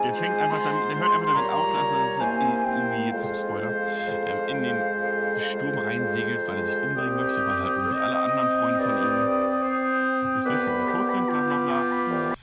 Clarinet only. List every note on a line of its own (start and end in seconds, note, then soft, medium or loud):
0.10 0.92 F4 soft
0.94 1.35 F4 soft
1.36 1.77 G4 soft
1.78 2.20 G4 soft
2.21 2.64 E4 soft
2.66 3.11 E4 soft
3.12 3.58 F4 soft
3.59 4.53 F4 soft
4.55 5.49 F4 soft
5.50 6.46 F4 soft
6.47 6.94 F4 soft
6.95 7.94 G4 medium
7.93 8.80 D#5 medium
8.79 9.64 D5 medium
9.62 10.28 C5 medium
10.45 10.88 B4 medium
10.86 11.30 G4 medium
11.28 12.34 F4 medium